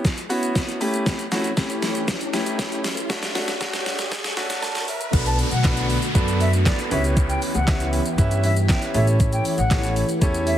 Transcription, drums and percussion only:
0.05 kick, snare, shaker
0.18 closed hi-hat, shaker
0.30 open hi-hat, shaker
0.43 closed hi-hat, shaker
0.55 kick, snare, shaker
0.69 closed hi-hat, shaker
0.81 open hi-hat, shaker
0.94 closed hi-hat, shaker
1.06 kick, snare, shaker
1.19 closed hi-hat, shaker
1.32 snare, open hi-hat, shaker
1.44 closed hi-hat, shaker
1.57 kick, snare, shaker
1.70 closed hi-hat, shaker
1.82 snare, open hi-hat, shaker
1.95 closed hi-hat, shaker
2.08 kick, snare, shaker
2.21 closed hi-hat, shaker
2.33 snare, open hi-hat, shaker
2.46 closed hi-hat, shaker
2.59 kick, snare, shaker
2.72 closed hi-hat, shaker
2.84 snare, open hi-hat, shaker
2.97 closed hi-hat, shaker
3.10 kick, snare, shaker
3.23 snare, closed hi-hat, shaker
3.35 snare, open hi-hat, shaker
3.48 snare, closed hi-hat, shaker
3.61 kick, snare, shaker
3.73 snare, closed hi-hat, shaker
3.86 snare, open hi-hat, shaker
3.99 snare, closed hi-hat, shaker
4.11 kick, snare, shaker
4.24 snare, closed hi-hat, shaker
4.37 snare, open hi-hat, shaker
4.50 snare, closed hi-hat, shaker
4.63 snare, shaker
4.75 snare, closed hi-hat, shaker
4.88 open hi-hat, shaker
5.01 closed hi-hat, shaker
5.13 kick, closed hi-hat, crash, shaker
5.26 closed hi-hat, shaker
5.39 open hi-hat, shaker
5.51 closed hi-hat, shaker
5.64 kick, snare, clap, closed hi-hat, shaker
5.77 closed hi-hat, shaker
5.90 open hi-hat, shaker
6.02 closed hi-hat, shaker
6.15 kick, closed hi-hat, shaker
6.28 closed hi-hat, shaker
6.41 open hi-hat, shaker
6.53 closed hi-hat, shaker
6.66 kick, snare, clap, closed hi-hat, shaker
6.79 closed hi-hat, shaker
6.91 open hi-hat, shaker
7.04 closed hi-hat, shaker
7.17 kick, closed hi-hat, shaker
7.30 closed hi-hat, shaker
7.42 open hi-hat, shaker
7.55 closed hi-hat, shaker
7.68 kick, snare, clap, closed hi-hat, shaker
7.80 closed hi-hat, shaker
7.93 open hi-hat, shaker
8.06 closed hi-hat, shaker
8.18 kick, closed hi-hat, shaker
8.31 closed hi-hat, shaker
8.44 open hi-hat, shaker
8.57 closed hi-hat, shaker
8.69 kick, snare, clap, closed hi-hat, shaker
8.82 closed hi-hat, shaker
8.94 open hi-hat, shaker
9.07 closed hi-hat, shaker
9.20 kick, closed hi-hat, shaker
9.33 closed hi-hat, shaker
9.45 open hi-hat, shaker
9.58 closed hi-hat, shaker
9.71 kick, snare, clap, closed hi-hat, shaker
9.83 closed hi-hat, shaker
9.96 open hi-hat, shaker
10.09 closed hi-hat, shaker
10.22 kick, closed hi-hat, shaker
10.34 closed hi-hat, shaker
10.47 open hi-hat, shaker

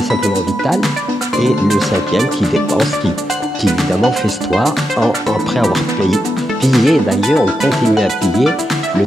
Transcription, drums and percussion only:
0.10 closed hi-hat
0.23 shaker
0.35 closed hi-hat, high conga, shaker
0.47 low conga, shaker
0.59 closed hi-hat, high conga
0.72 shaker
0.84 snare, closed hi-hat, shaker
0.97 shaker
1.08 closed hi-hat, high conga
1.21 snare, high woodblock, shaker
1.33 closed hi-hat, shaker
1.46 high conga, shaker
1.57 closed hi-hat
1.71 shaker
1.81 snare, closed hi-hat, shaker
1.94 snare, shaker
2.07 closed hi-hat
2.20 shaker
2.31 closed hi-hat, high conga, shaker
2.44 snare, shaker
2.56 open hi-hat, high conga, low conga
2.69 shaker
2.81 snare, closed hi-hat, shaker
2.94 shaker
3.05 closed hi-hat, high conga, low conga
3.18 shaker
3.30 closed hi-hat, shaker
3.42 high conga, shaker
3.55 closed hi-hat
3.67 snare, low conga, shaker
3.79 snare, closed hi-hat, shaker
3.92 shaker
4.04 closed hi-hat
4.17 shaker
4.28 closed hi-hat, high conga, shaker
4.41 low conga, shaker
4.53 closed hi-hat, high conga
4.66 shaker
4.77 snare, closed hi-hat, shaker
4.90 shaker
5.02 closed hi-hat, high conga
5.14 snare, high woodblock, shaker
5.26 closed hi-hat, shaker
5.39 high conga, shaker
5.51 closed hi-hat
5.64 shaker
5.75 snare, closed hi-hat, shaker
5.89 snare, shaker
6.01 closed hi-hat
6.13 shaker
6.25 closed hi-hat, high conga, shaker
6.37 snare, shaker
6.49 open hi-hat, high conga, low conga
6.62 shaker
6.74 snare, closed hi-hat, shaker
6.87 shaker
6.99 closed hi-hat, high conga, low conga
7.12 shaker
7.23 closed hi-hat, shaker
7.36 high conga, shaker
7.47 closed hi-hat, high woodblock
7.60 snare, low conga, shaker
7.72 snare, closed hi-hat, shaker
7.85 shaker
7.98 closed hi-hat
8.10 shaker
8.21 closed hi-hat, high conga, shaker
8.34 low conga, shaker
8.46 closed hi-hat, high conga, high woodblock
8.59 shaker
8.70 snare, closed hi-hat, shaker
8.84 shaker
8.95 closed hi-hat, high conga

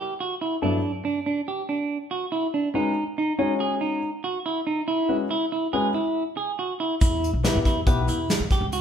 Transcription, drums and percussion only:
7.01 kick, closed hi-hat, shaker
7.24 closed hi-hat
7.44 snare, closed hi-hat, shaker
7.65 kick, snare, closed hi-hat
7.87 kick, closed hi-hat
8.08 closed hi-hat, shaker
8.29 snare, closed hi-hat, shaker
8.51 kick, snare, closed hi-hat
8.72 closed hi-hat

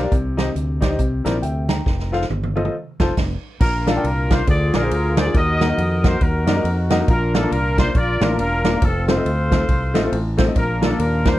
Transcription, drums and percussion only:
0.12 kick, closed hi-hat
0.38 snare, closed hi-hat
0.56 closed hi-hat
0.82 kick, snare, closed hi-hat
0.99 kick, closed hi-hat
1.25 snare, closed hi-hat
1.43 closed hi-hat
1.69 snare, closed hi-hat
1.86 kick, snare
1.99 snare
2.13 snare
2.21 snare
2.30 high tom
2.43 high tom
2.57 high tom
2.65 mid tom
3.00 kick, snare, crash
3.17 kick, snare, crash
3.61 kick, crash
3.87 snare, ride
4.05 ride
4.30 kick, snare, ride
4.47 kick, ride
4.73 snare, ride
4.91 ride
5.17 snare, ride
5.34 kick, ride
5.61 snare, ride
5.78 ride
6.04 kick, snare, ride
6.21 kick, ride
6.47 snare, ride
6.65 ride
6.90 snare, ride
7.08 kick, ride
7.35 snare, ride
7.52 ride
7.78 kick, snare, ride
7.95 kick, ride
8.21 snare, ride
8.39 ride
8.65 snare, ride
8.82 kick, ride
9.08 snare, ride
9.26 ride
9.52 kick, snare, ride
9.69 kick, ride
9.95 snare, ride
10.13 ride
10.38 kick, snare, ride
10.56 kick, ride
10.82 snare, ride
10.99 ride
11.25 kick, snare, ride

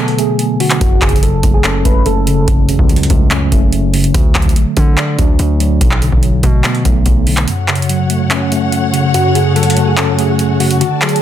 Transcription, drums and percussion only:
0.08 closed hi-hat
0.19 closed hi-hat
0.39 closed hi-hat
0.60 closed hi-hat, open hi-hat
0.71 clap, closed hi-hat
0.81 kick, closed hi-hat
1.02 kick, clap, closed hi-hat
1.09 kick, closed hi-hat
1.16 closed hi-hat
1.23 closed hi-hat
1.43 kick, closed hi-hat
1.64 clap, closed hi-hat
1.85 kick, closed hi-hat
2.06 closed hi-hat
2.27 closed hi-hat
2.48 kick, closed hi-hat
2.69 closed hi-hat
2.79 kick
2.89 closed hi-hat
2.96 closed hi-hat
3.03 closed hi-hat
3.10 kick, closed hi-hat
3.31 clap, closed hi-hat
3.52 kick, closed hi-hat
3.72 closed hi-hat
3.94 closed hi-hat, open hi-hat
4.04 closed hi-hat
4.14 kick, closed hi-hat
4.35 kick, clap, closed hi-hat
4.42 kick, closed hi-hat
4.49 closed hi-hat
4.56 closed hi-hat
4.77 kick, closed hi-hat
4.98 clap, closed hi-hat
5.19 kick, closed hi-hat
5.39 closed hi-hat
5.60 closed hi-hat
5.81 kick, closed hi-hat
5.91 clap
6.02 closed hi-hat
6.12 kick
6.23 closed hi-hat
6.43 kick, closed hi-hat
6.64 clap, closed hi-hat
6.75 closed hi-hat
6.85 kick, closed hi-hat
7.06 kick, closed hi-hat
7.27 closed hi-hat, open hi-hat
7.37 clap, closed hi-hat
7.48 closed hi-hat
7.68 clap, closed hi-hat
7.75 closed hi-hat
7.82 closed hi-hat
7.89 closed hi-hat
8.10 closed hi-hat
8.31 clap, closed hi-hat
8.52 closed hi-hat
8.72 closed hi-hat
8.94 closed hi-hat
9.14 closed hi-hat
9.35 closed hi-hat
9.56 closed hi-hat
9.63 closed hi-hat
9.70 closed hi-hat
9.77 closed hi-hat
9.97 clap, closed hi-hat
10.19 closed hi-hat
10.39 closed hi-hat
10.60 closed hi-hat, open hi-hat
10.71 closed hi-hat
10.81 closed hi-hat
11.02 clap, closed hi-hat
11.09 closed hi-hat
11.16 closed hi-hat

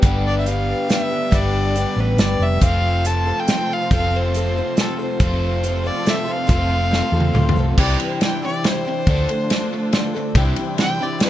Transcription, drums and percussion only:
0.02 kick, closed hi-hat
0.46 closed hi-hat
0.90 snare, closed hi-hat
1.32 kick, closed hi-hat
1.76 closed hi-hat
2.18 snare, closed hi-hat
2.61 kick, closed hi-hat
3.05 closed hi-hat
3.48 snare, closed hi-hat
3.91 kick, closed hi-hat
4.34 closed hi-hat
4.77 snare, closed hi-hat
5.20 kick, closed hi-hat
5.64 closed hi-hat
6.06 snare, closed hi-hat
6.49 kick, closed hi-hat
6.93 snare
7.20 high tom
7.35 mid tom
7.49 mid tom
7.78 kick, crash
8.00 ride
8.21 snare, ride
8.64 snare, ride
9.07 kick, ride
9.29 ride
9.50 snare, ride
9.93 snare, ride
10.35 kick, ride
10.56 ride
10.78 snare, ride
11.20 snare, ride

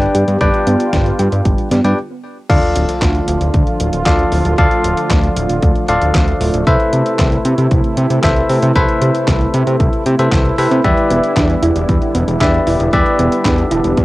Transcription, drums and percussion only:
0.02 closed hi-hat
0.15 closed hi-hat
0.28 closed hi-hat
0.41 kick, closed hi-hat
0.54 closed hi-hat
0.67 closed hi-hat
0.80 closed hi-hat
0.93 kick, snare, closed hi-hat
1.06 closed hi-hat
1.19 closed hi-hat
1.32 closed hi-hat
1.45 kick, closed hi-hat
1.58 closed hi-hat
1.71 snare, closed hi-hat
1.84 closed hi-hat
2.50 kick, closed hi-hat, crash
2.63 closed hi-hat
2.76 closed hi-hat
2.89 closed hi-hat
3.02 kick, snare, clap, closed hi-hat
3.15 closed hi-hat
3.28 closed hi-hat
3.41 closed hi-hat
3.54 kick, closed hi-hat
3.67 closed hi-hat
3.80 closed hi-hat
3.93 closed hi-hat
4.06 kick, snare, clap, closed hi-hat
4.19 closed hi-hat
4.32 open hi-hat
4.45 closed hi-hat
4.58 kick, closed hi-hat
4.71 closed hi-hat
4.84 closed hi-hat
4.97 closed hi-hat
5.10 kick, snare, clap, closed hi-hat
5.23 closed hi-hat
5.36 closed hi-hat
5.49 closed hi-hat
5.62 kick, closed hi-hat
5.76 closed hi-hat
5.88 closed hi-hat
6.02 closed hi-hat
6.15 kick, snare, clap, closed hi-hat
6.28 closed hi-hat
6.41 open hi-hat
6.54 closed hi-hat
6.67 kick, closed hi-hat
6.80 closed hi-hat
6.93 closed hi-hat
7.06 closed hi-hat
7.19 kick, snare, clap, closed hi-hat
7.32 closed hi-hat
7.45 closed hi-hat
7.58 closed hi-hat
7.71 kick, closed hi-hat
7.84 closed hi-hat
7.97 closed hi-hat
8.10 closed hi-hat
8.23 kick, snare, clap, closed hi-hat
8.36 closed hi-hat
8.50 open hi-hat
8.63 closed hi-hat
8.76 kick, closed hi-hat
8.89 closed hi-hat
9.02 closed hi-hat
9.15 closed hi-hat
9.28 kick, snare, clap, closed hi-hat
9.41 closed hi-hat
9.54 closed hi-hat
9.67 closed hi-hat
9.80 kick, closed hi-hat
9.93 closed hi-hat
10.06 closed hi-hat
10.19 closed hi-hat
10.32 kick, snare, clap, closed hi-hat
10.45 closed hi-hat
10.58 open hi-hat
10.71 closed hi-hat
10.84 kick, closed hi-hat
10.97 closed hi-hat
11.10 closed hi-hat
11.24 closed hi-hat
11.37 kick, snare, clap, closed hi-hat
11.50 closed hi-hat
11.63 closed hi-hat
11.76 closed hi-hat
11.89 kick, closed hi-hat
12.02 closed hi-hat
12.15 closed hi-hat
12.28 closed hi-hat
12.41 kick, snare, clap, closed hi-hat
12.54 closed hi-hat
12.67 open hi-hat
12.80 closed hi-hat
12.93 kick, closed hi-hat
13.06 closed hi-hat
13.19 closed hi-hat
13.32 closed hi-hat
13.45 kick, snare, clap, closed hi-hat
13.58 closed hi-hat
13.71 closed hi-hat
13.84 closed hi-hat
13.97 kick, closed hi-hat

